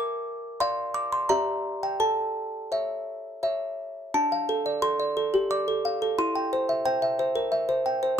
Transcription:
Already playing: A#4 D6
0.60 D5 F5 C6
0.94 D6
1.12 C6
1.29 G4 D5 E5 A#5
1.83 G5
2.00 A4 A5
2.72 C#5 E5
3.43 C#5 E5
4.14 D4 A5
4.32 F5
4.49 A4
4.66 D5
4.82 A4 C6
5.00 D5
5.17 A4
5.34 G4
5.51 D5 D6
5.68 A4
5.85 F5
6.02 A4
6.19 E4 C6
6.35 G5
6.53 C5
6.69 E5
6.86 C5 G5
7.02 E5
7.19 C5
7.35 A#4
7.52 E5
7.69 C5
7.86 G5
8.03 C5

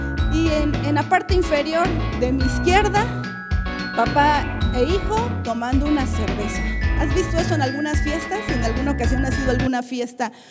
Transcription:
Already playing: C#2 A3 E4 F#6
0.17 A1 A3 E4 E6, kick, closed hi-hat
0.32 muted clean electric guitar stroke
0.45 G#3 A3 E4 G#4 C#5, kick, closed hi-hat
0.59 A1
0.73 A2 A3 E4, muted clean electric guitar stroke, snare, closed hi-hat
0.88 muted clean electric guitar stroke
1.01 A3 E4, closed hi-hat
1.29 A3 E4, muted clean electric guitar stroke, kick, closed hi-hat
1.43 G#3 E4 G#4 C#5
1.56 A3 E4, closed hi-hat
1.72 G#3 E4 G#4 C#5
1.85 A1 A3 E4, snare, closed hi-hat
1.99 G#3 E4 G#4 C#5
2.12 C#2 A3 E4, closed hi-hat
2.41 B1 B2 F#3 B3 F#6, kick, closed hi-hat
2.56 muted clean electric guitar stroke
2.68 B2 F#3 B3 D4 F#4 C#5, kick, closed hi-hat
2.82 B1
2.95 B2 F#3 E6, muted clean electric guitar stroke, snare, closed hi-hat
3.11 muted clean electric guitar stroke
3.24 B2 F#3 G#6, closed hi-hat
3.51 B2 F#3, muted clean electric guitar stroke, kick, closed hi-hat
3.66 B3 D4 F#4 C#5
3.73 G#6
3.79 B2 F#3 F#6, closed hi-hat
3.94 B3 D4 F#4 C#5
4.06 B1 B2 F#3 F#6, snare, closed hi-hat
4.21 B3 D4 F#4 C#5
4.33 F#1 F#3 A3 E4, closed hi-hat
4.61 F#1 F#3 A3 E6, kick, closed hi-hat
4.76 muted clean electric guitar stroke
4.89 F#3 A3 E4 F#4 C#5, kick, closed hi-hat
5.02 F#1
5.16 F#2 F#3 A3, muted clean electric guitar stroke, snare, closed hi-hat
5.31 muted clean electric guitar stroke
5.45 F#3 A3, closed hi-hat
5.72 F#3 A3, muted clean electric guitar stroke, kick, closed hi-hat
5.86 A3 E4 F#4 C#5
5.99 E1 F#3 A3, closed hi-hat
6.13 A3 E4 F#4 C#5
6.26 F#1 F#3 A3, snare, closed hi-hat
6.41 A3 E4 F#4 C#5
6.48 C#7
6.55 G#1 F#3 A3 B6, closed hi-hat
6.81 A1 A3 E4 G#4 A6, kick, closed hi-hat
6.97 muted clean electric guitar stroke
7.10 G#3 A3 E4 G#4 C#5, kick, closed hi-hat
7.23 A1
7.37 A2 A3 E4 G#6, muted clean electric guitar stroke, snare, closed hi-hat
7.51 muted clean electric guitar stroke
7.65 A3 E4 G#6, closed hi-hat
7.93 A3 E4 B6, muted clean electric guitar stroke, kick, closed hi-hat
8.07 G#3 E4 G#4 C#5
8.21 A3 E4, closed hi-hat
8.35 G#3 E4 G#4 C#5
8.48 A1 A3 E4 A6, snare, closed hi-hat
8.62 G#3 E4 G#4 C#5
8.75 C#2 A3 E4, closed hi-hat
9.04 A1 A3 E4 G#6, kick, closed hi-hat
9.18 muted clean electric guitar stroke
9.31 G#3 A3 E4 G#4 C#5 A6, kick, closed hi-hat
9.46 A1
9.59 A2 A3 E4, muted clean electric guitar stroke, snare, closed hi-hat

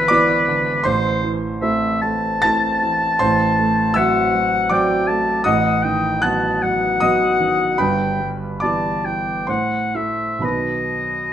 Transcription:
Already playing: G#1 G#2 D3 E3 B3 E4 B4 D5 E5 D6 E6
0.08 E3 B3 E4 D5 D6
0.48 D3
0.84 A1 A2 C5 C6
1.23 E3
1.61 A3 C4 E4 E5
2.01 A3 A5
2.42 A3 C4 E4 A5 A6
2.82 E3
3.19 A1 A2 C5 C6
3.59 A3
3.94 F#3 C4 F#4 E5 F#5 E6
4.35 F#3
4.70 F#3 C4 F#4 D5 G5 D6
5.07 A3 A5
5.44 A1 A2 D#5 F#5 D#6
5.83 D#3 G5
6.22 F#3 B3 F#4 F#5 A5 F#6
6.62 F#3 F#5
7.00 F#3 B3 F#4 D#5 D#6
7.40 D#3
7.78 G1 G2 B4 G5 B5
8.20 G3
8.60 E3 B3 G4 D5 A5 D6
9.04 E3 G5
9.47 A2 C5 F#5 C6
9.95 A3 E4 E5
10.39 B1 B2 D#3 F#3 B3 B4 B5
10.44 D#5

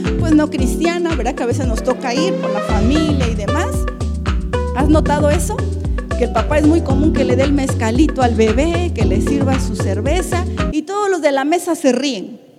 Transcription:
Already playing: F#3 A3 C4 E4 F#4
0.06 F#3 A3 C4 E4 A4, kick, clap, shaker
0.19 kick, mid tom, shaker
0.32 cross-stick, shaker
0.46 shaker
0.58 F#3 A3 C4 E4 F#4, kick, riser, shaker
0.72 shaker
0.85 cross-stick, shaker
0.98 shaker
1.11 kick, clap, shaker
1.25 shaker
1.38 cross-stick, shaker
1.51 mid tom, shaker
1.64 E5, kick, shaker
1.77 D5, cross-stick, shaker
1.90 cross-stick, shaker
2.04 C5, shaker
2.16 F3 G#3 C4 D#4 G4 C5
2.43 C5
2.57 D#5
2.69 E2 E3 G3 B3 D4 F#4 E5, kick, crash, shaker
2.83 kick, shaker
2.95 E3 G3 B3 D4 F#4 E5, cross-stick, open hi-hat, shaker
3.09 E2, shaker
3.21 kick, clap, shaker
3.36 shaker
3.48 E2 D5, cross-stick, open hi-hat, shaker
3.62 shaker
3.74 kick, shaker
3.88 cross-stick, shaker
4.00 D2, open hi-hat, shaker
4.14 shaker
4.27 B1, kick, clap, shaker
4.41 shaker
4.53 D2 B4, cross-stick, open hi-hat, shaker
4.67 shaker
4.79 E2 E3 G3 B3 D4 F#4, kick, shaker
4.93 kick, shaker
5.06 E3 G3 B3 D4 G4, cross-stick, open hi-hat, shaker
5.20 E2, shaker
5.32 kick, clap, shaker
5.46 shaker
5.58 E2, cross-stick, open hi-hat, shaker
5.72 shaker
5.85 kick, shaker
5.98 cross-stick, shaker
6.11 B1 E5, cross-stick, open hi-hat, shaker
6.25 F#5, shaker
6.37 D5, kick, clap, shaker
6.51 D2 B4, shaker
6.64 E2 A4, open hi-hat, shaker
6.78 G4, shaker
6.90 F#2 F#3 A3 C4 E4 F#4, kick, shaker
7.04 kick, shaker
7.16 F#3 A3 C4 E4 F#4, cross-stick, open hi-hat, shaker
7.30 F#2, shaker
7.42 kick, clap, shaker
7.56 shaker
7.69 F#2, cross-stick, open hi-hat, shaker
7.83 shaker
7.95 kick, shaker
8.09 cross-stick, shaker
8.22 E2, open hi-hat, shaker
8.35 shaker
8.48 D2, kick, clap, shaker
8.62 shaker
8.74 E2, cross-stick, open hi-hat, shaker
8.88 shaker
9.01 F#2 F#3 A3 C4 E4 F#4, kick, shaker
9.14 kick, shaker
9.27 F#3 A3 C4 E4 A4, cross-stick, open hi-hat, shaker
9.41 F#2, shaker
9.53 kick, clap, shaker
9.67 shaker
9.80 F#2, cross-stick, open hi-hat, shaker
9.93 shaker
10.06 kick, shaker
10.19 cross-stick, shaker
10.32 E2, cross-stick, open hi-hat, shaker
10.46 shaker
10.58 F3 G#3 C4 D#4 G4 D#5, kick, clap, shaker

